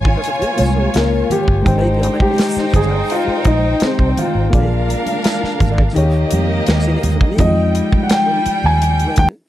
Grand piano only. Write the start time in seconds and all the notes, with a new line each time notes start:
0.96 A#3
1.32 G4
2.22 G4
2.76 G#4
3.12 F4
3.47 D#4
3.83 C4
4.19 F4
7.40 D#5
8.03 F#5
8.12 G5
8.66 G#5
9.19 G5